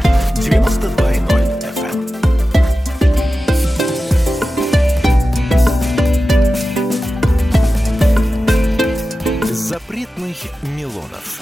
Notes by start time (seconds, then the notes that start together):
Already playing: A3 C4
0.04 F1 F3 C4 F4 A4 C5 F5, kick, shaker
0.20 shaker
0.36 A3, closed hi-hat, shaker
0.51 F1 C4 F4 A4 C5 E5, kick, shaker
0.67 A3 C4 F4, cross-stick, shaker
0.83 shaker
0.98 G1 C4 F4 A4 C5 D5, cross-stick, closed hi-hat, shaker
1.14 shaker
1.29 A3 C4 F4 A4 C5 D5, kick, shaker
1.45 shaker
1.61 closed hi-hat, shaker
1.76 C4 F4 A4 C5, shaker
1.92 A3, shaker
2.08 shaker
2.23 A1 C4 F4 A4 C5, kick, cross-stick, closed hi-hat, shaker
2.39 shaker
2.54 C2 D4 E4 G4 C5 E5, kick, shaker
2.70 shaker
2.86 C4, closed hi-hat, shaker
3.01 C2 D4 E4 G4 C5 D5, kick, shaker
3.17 C4 D4 G4, shaker
3.33 shaker
3.48 B1 C4 D4 E4 G4 C5, cross-stick, closed hi-hat, shaker
3.64 D4, shaker
3.79 E3 D4 E4 G4 C5, shaker
3.95 shaker
4.11 kick, closed hi-hat, shaker
4.26 D4 E4 G4 C5, shaker
4.42 C4, cross-stick, shaker
4.57 D4 E4 G4 C5, shaker
4.73 C2 D5, closed hi-hat, shaker
4.89 shaker
5.04 B1 B2 B3 D4 G4 B4 G5, kick, shaker
5.20 shaker
5.36 B3, closed hi-hat, shaker
5.50 B1 B3 D4 G4 B4 E5, kick, shaker
5.67 B3 D4 G4, cross-stick, shaker
5.82 shaker
5.97 C2 B3 D4 G4 B4 D5, cross-stick, closed hi-hat, shaker
6.14 shaker
6.29 G3 B3 D4 G4 B4 D5, kick, shaker
6.45 shaker
6.61 closed hi-hat, shaker
6.76 B3 D4 G4 B4, shaker
6.92 B3, shaker
7.08 shaker
7.23 D2 B3 D4 G4 B4, kick, cross-stick, closed hi-hat, shaker
7.39 shaker
7.54 A1 A2 C4 E4 A4 C5 E5, kick, shaker
7.70 shaker
7.85 A3, closed hi-hat, shaker
8.01 A1 C4 E4 A4 C5 D5, kick, shaker
8.16 A3 C4 E4, cross-stick, shaker
8.32 shaker
8.47 G1 C4 E4 A4 C5, cross-stick, closed hi-hat, shaker
8.64 shaker
8.79 E3 C4 E4 A4 C5, shaker
8.95 shaker
9.11 closed hi-hat, shaker
9.25 C4 E4 A4 C5, shaker
9.42 A3, cross-stick, shaker
9.58 shaker